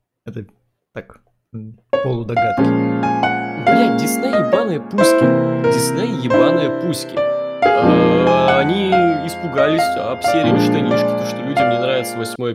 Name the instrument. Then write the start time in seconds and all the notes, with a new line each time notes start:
upright piano
1.93 C#5
2.36 F5
2.57 A#2 F3 G#3 C#4
3.03 G#5
3.23 F#5
3.67 G#3 A#3 F5
3.71 C#4
4.33 D#5
4.53 C#5
4.98 E4 C5
5.21 C3 E3 A#3 C4
5.64 A#4
6.30 D4 E4 C5
7.17 D5
7.62 G#4 F5
7.82 F2 F3 G#3
7.87 D#4
8.27 G#5
8.48 F#5
8.92 F5
9.58 D#5
9.78 F5
10.24 D5 F5
10.44 A#2 F3
10.51 G#3 D4
10.91 D5
11.57 D5 F5